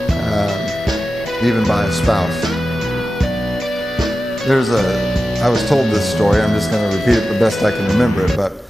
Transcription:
Already playing: E2 B3 B4
0.08 E2 B2 E3 E4 G4 E5, kick, closed hi-hat
0.47 E2 B2 E3 E5, closed hi-hat
0.67 B2 E3, closed hi-hat
0.85 E2 B2 E3 C#5, kick, snare, closed hi-hat
1.24 E2 B2 E3 B4, closed hi-hat
1.44 B2 E3
1.65 E2 B4, closed hi-hat
1.83 B2 E3
2.03 E2 B2 E3 C#5, kick, closed hi-hat
2.23 B2 E3
2.42 E2 B2 E3 B4, snare, closed hi-hat
2.61 B2 E3
2.80 B1 E2 B2 E3, closed hi-hat
3.20 B1 B2 F#3 B3 D4 D5, kick, closed hi-hat
3.60 B2 F#3 B3 D5, closed hi-hat
3.79 F#3 B3
3.98 B2 F#3 B3, kick, snare, closed hi-hat
4.37 B2 F#3 B3 C#5, closed hi-hat
4.56 F#3 B3
4.77 B1 D5, closed hi-hat
4.96 F#3 B3
5.15 B2 F#3 B3, kick, closed hi-hat
5.34 F#3 B3, closed hi-hat
5.54 B1 B2 F#3 B3, snare, closed hi-hat
5.58 C#5
5.74 A2 F#3 B3
5.93 F#2 B2 F#3 B3, closed hi-hat
6.13 E2
6.32 E2 B2 E3 E4 G4 B4 E5, kick, closed hi-hat, shaker
6.70 E2 B2 E3 E5, closed hi-hat, shaker
6.90 B2 E3, closed hi-hat
7.10 E2 B2 E3 C#5, kick, snare, closed hi-hat, shaker
7.48 E2 B2 E3 B4, closed hi-hat, shaker
7.68 B2 E3
7.89 E2 B4, closed hi-hat, shaker
8.07 B2 E3
8.26 E2 B2 E3 C#5, kick, closed hi-hat, shaker

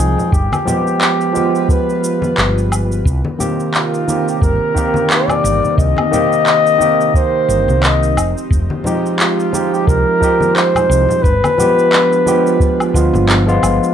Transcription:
Already playing: F3 G#3 C4 D#4 G#4 G5
0.00 C2, cabasa
0.18 low conga, cabasa
0.32 G1 F4 G4 B4, kick, cabasa
0.52 high conga, cabasa, low woodblock
0.66 F3 G#3 B3 G4, low conga, cabasa
0.87 cabasa
1.01 clap, cabasa
1.21 cabasa
1.33 F3 G#3 B3 G4, high conga, cabasa
1.55 cabasa
1.69 B4, kick, cabasa
1.90 cabasa
2.04 cabasa
2.22 high conga, cabasa
2.38 G1, clap, cabasa
2.58 cabasa
2.72 cabasa, low woodblock
2.92 cabasa
3.05 C2 C3 C4 D#4 A#4, kick, cabasa
3.25 high conga
3.38 D#3 A#3 C4 G4, low conga, cabasa
3.60 cabasa
3.74 F4, clap, cabasa
3.94 cabasa
4.07 D#3 A#3 C4 G4, high conga, cabasa
4.28 G4, cabasa
4.42 G1 A#4, kick, cabasa
4.74 D#3 A#3 C4 G4, kick, cabasa
4.94 high conga, cabasa
5.10 D5, clap, cabasa
5.28 low conga, cabasa, low woodblock
5.44 G1, cabasa
5.63 low conga, cabasa
5.78 C2 D#5, kick, cabasa
5.97 high conga, low woodblock
6.11 D#3 A#3 C4 G4, low conga, cabasa
6.33 cabasa
6.47 clap, cabasa
6.67 cabasa
6.78 D#3 A#3 C4 G4, high conga, cabasa
7.01 cabasa
7.14 C5, kick, cabasa
7.49 G1, cabasa
7.68 C2, high conga, cabasa
7.83 D#5, clap, cabasa
8.03 cabasa
8.17 F1 F3 G#3 G4, cabasa, low woodblock
8.38 cabasa
8.51 F1, kick, cabasa
8.70 high conga
8.84 F3 G#3 D#4 G4, low conga, cabasa
9.06 cabasa
9.19 F4, clap, cabasa
9.40 cabasa
9.52 F3 G#3 D#4 G4, high conga, cabasa
9.73 G4, cabasa
9.87 C2 A#4, kick, cabasa
10.20 F3 G#3 D#4 G4, kick, cabasa
10.40 high conga, cabasa
10.55 C5, clap, cabasa
10.75 low conga, cabasa, low woodblock
10.90 C2, cabasa
11.09 low conga, cabasa
11.22 G1 D4 F4 B4, kick, cabasa
11.44 high conga, cabasa, low woodblock
11.58 F3 G#3 B3 G4, low conga, cabasa
11.79 cabasa
11.93 clap, cabasa
12.13 cabasa
12.26 F3 G#3 B3 G4, high conga, cabasa
12.47 cabasa
12.60 kick, cabasa
12.80 cabasa, low woodblock
12.94 D2 F3 G#3 B3 F4, kick, cabasa
13.14 G1, high conga, cabasa
13.29 clap, cabasa
13.47 F3 G#3 B3 F4, cabasa
13.62 G1, cabasa, low woodblock
13.84 cabasa

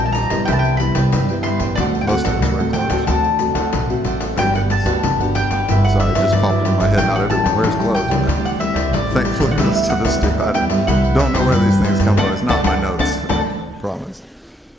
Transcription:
Already playing: A#1 A#2
0.00 G3 C4 F4 G4 C5 D#5, pandeiro
0.06 A5
0.12 D#4 G4 A#5, pandeiro
0.17 C5 D#5
0.30 A#1 G3 B3 E4 G4 C5 D#5, pandeiro
0.45 C2 C3 E4 C5 G5, pandeiro
0.50 B4 G5 A5
0.59 G5
0.65 pandeiro
0.77 G3 B3 E4 B5, muted cavaquinho stroke, pandeiro
0.95 C2 B4 C5 G5, pandeiro
1.12 G2, pandeiro
1.29 G3 B3 E4 B4 C5 G5, pandeiro
1.43 E4 B4 C5 C6, pandeiro
1.47 G5
1.60 A1 B4 C5 G5, pandeiro
1.75 D2 D3 A3 C4 D4 F#4 A4 D5, pandeiro
1.79 C5 F#5
1.94 A4 C5 F#5, pandeiro
2.01 G5
2.07 A3 C4 F#4 F#5, muted cavaquinho stroke, pandeiro
2.24 A1 A4 C5 F#5, pandeiro
2.42 D2 A2, pandeiro
2.59 A3 C4 F#4 A4 C5 F#5, pandeiro
2.73 D4 A4 C5 G5, pandeiro
2.77 F#5
2.90 D2 A3 C4 F#4 A4 C5 F#5, pandeiro
3.07 D2 D3 A3 C4 D4 F#4 A4 C5 F#5 A5, pandeiro
3.24 pandeiro
3.39 A3 C4 F#4, muted cavaquinho stroke, pandeiro
3.55 D2 A4 C5 F#5, pandeiro
3.73 B1 A2, pandeiro
3.89 A3 C4 F#4 A4 C5 F#5, pandeiro
4.04 A1 D4 A4 C5 F#5, pandeiro
4.20 A4 C5 F#5, pandeiro
4.37 G1 G3 B3 D4 F#4 G4 B4 F#5 G5, pandeiro
4.55 G4 B4 F#5, pandeiro
4.70 A5, muted cavaquinho stroke, pandeiro
4.85 D2 B3 D4 F#4 B4 F#5, pandeiro
4.89 G4
5.03 G1 D3, pandeiro
5.20 B3 D4 F#4 G4 B4 F#5, pandeiro
5.35 D4 G4 B4 F#5 G5, pandeiro
5.50 G1 G4 B4 F#5, pandeiro
5.68 G1 G2 E4 G4 B4 C5 E5, pandeiro
5.84 F#5, pandeiro
6.00 E5, muted cavaquinho stroke, pandeiro
6.15 G1 F#3 B3 E4 B4 C5 E5, pandeiro
6.32 G2 D5, pandeiro
6.50 F#3 B3 E4 B4 C5 E5, pandeiro
6.65 G4 B4 C5 E5, pandeiro
6.80 G1 G3 C#4 E4 B4 C5 E5, pandeiro
6.97 A1 A2 G4 A4 C#5 G5, pandeiro
7.14 A4 C#5 F#5 G5, pandeiro
7.29 G3 C#4 E4 A5, muted cavaquinho stroke, pandeiro
7.44 E2 A4 C#5 G5, pandeiro
7.62 A1 E3, pandeiro
7.79 G3 C#4 E4 A4 C#5 G5, pandeiro
7.94 G4 A4 C#5 G5, pandeiro
8.09 C#2 G3 C4 E4 A4 C#5 G5, pandeiro
8.27 D2 D3 D4 G4 C5 D5, pandeiro
8.45 F#5, pandeiro
8.59 G3 C4 E4 E5, muted cavaquinho stroke, pandeiro
8.74 D2 G4 C5 D5, pandeiro
8.92 A1 A2 D5, pandeiro
9.10 G3 C4 E4 G4 C5 D5, pandeiro
9.24 D4 G4 C5 D5, pandeiro
9.39 A1 G4 C5 D5, pandeiro
9.51 F#5
9.57 D2 D3 G3 B3 D4 E4 G4 B4 E5, pandeiro
9.75 G4 B4 E5, pandeiro
9.90 F#5, muted cavaquinho stroke, pandeiro
10.04 D2 G3 B3 E4 G4 B4 E5, pandeiro
10.22 D2 D3, pandeiro
10.39 G4 B4 E5, pandeiro
10.54 G3 B3 D4 E4 G4 B4 E5 G5, pandeiro
10.69 G2 B4 E5, pandeiro
10.73 G4
10.87 C2 C3 G3 E4 B4 C5 F#5, pandeiro
11.04 pandeiro
11.19 E5, muted cavaquinho stroke, pandeiro
11.34 C2 G3 E4 B4 C5 G5, pandeiro
11.38 C5
11.52 G2 B4, pandeiro
11.69 B4 C5 G5, pandeiro
11.84 G3 B3 E4 B4 C5 G5, pandeiro
11.99 G2 B4 C5 G5, pandeiro
12.16 D2 A3 C4 D4 A4 C5 D5 F#5 A5, pandeiro
12.49 D2 A3 C4 D4 A4 C5 D5 F#5 A5, pandeiro
12.63 D2 A3 C4 D4 A4 C5 D5 F#5 A5, pandeiro
12.98 D2 A3 C4 D4 A4 C5 D5 F#5 A5, pandeiro
13.29 D2 A3 C4 D4 A4 C5 D5 F#5 A5, pandeiro

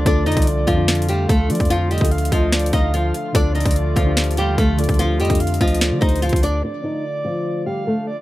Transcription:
Already playing: D3 F3 A3 F4
0.04 D2 D3 D4 F4 A4 D5, kick, closed hi-hat
0.26 F2 D#4 D#5, closed hi-hat
0.32 closed hi-hat
0.37 C2, kick, closed hi-hat
0.42 closed hi-hat
0.47 closed hi-hat
0.67 F2 F3 F4, kick, closed hi-hat
0.76 D3 D4 F4 A4
0.88 snare, closed hi-hat
0.95 closed hi-hat
1.02 closed hi-hat
1.09 G3 G4 F5, closed hi-hat
1.29 D2 A3 A4, kick, closed hi-hat
1.48 D3 F3 D4 F4 A4 D5, closed hi-hat
1.55 closed hi-hat
1.60 F2, kick, closed hi-hat
1.65 closed hi-hat
1.70 F3 F4, closed hi-hat
1.91 G3 G4 D#5, closed hi-hat
1.98 D2 D3 D4, kick, closed hi-hat
2.02 F4 A4, closed hi-hat
2.11 F5, closed hi-hat
2.18 closed hi-hat
2.25 closed hi-hat
2.32 D2 F3 F4 D#5, kick, closed hi-hat
2.52 D5, snare, closed hi-hat
2.59 closed hi-hat
2.66 closed hi-hat
2.73 D2 D#4 D#5 F5, kick, closed hi-hat
2.94 F3 F4, closed hi-hat
3.14 closed hi-hat
3.33 D2 D3 F3 A3 D4 F4 A4 D5, kick, closed hi-hat
3.55 D#4 D#5, closed hi-hat
3.60 closed hi-hat
3.65 D2, kick, closed hi-hat
3.71 closed hi-hat
3.76 closed hi-hat
3.96 D2 F3 F4, kick, closed hi-hat
4.05 D3 D4 F4 G4
4.17 snare, closed hi-hat
4.24 closed hi-hat
4.31 closed hi-hat
4.37 D#2 G3 G4 F5, closed hi-hat
4.58 D2 A3 A4, kick, closed hi-hat
4.77 D3 D4 F4 A4 D5, closed hi-hat
4.84 closed hi-hat
4.89 D2, kick, closed hi-hat
4.94 closed hi-hat
4.99 F3 F4, closed hi-hat
5.20 F2 G3 G4 D#5, closed hi-hat
5.25 D3, closed hi-hat
5.29 F2 D4 F4 A4, kick, closed hi-hat
5.35 closed hi-hat
5.40 F5, closed hi-hat
5.47 closed hi-hat
5.54 closed hi-hat
5.61 D2 F3 F4 D#5, kick, closed hi-hat
5.68 closed hi-hat
5.74 closed hi-hat
5.81 D5, snare, closed hi-hat
5.92 D3
6.01 D2 D#4 C5 D#5, kick, closed hi-hat
6.09 closed hi-hat
6.16 closed hi-hat
6.22 F3 F4, closed hi-hat
6.29 D2, kick, closed hi-hat
6.36 closed hi-hat
6.43 D4 D5, closed hi-hat
6.63 D3 F3 A3 D4 F4 D5
6.84 D#4 D#5
7.25 F3 F4
7.66 G3 G4 F5
7.87 A3 A4
8.07 D5

